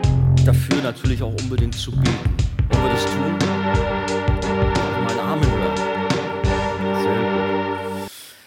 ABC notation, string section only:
X:1
M:4/4
L:1/8
Q:"Swing 16ths" 1/4=89
K:Gphr
V:1 name="String section"
z8 | [G,,G,DB]2 [G,,G,DB]3 [G,,G,DB]3 | [G,,G,DB]3 [G,,G,DB] [G,,G,DB]4 |]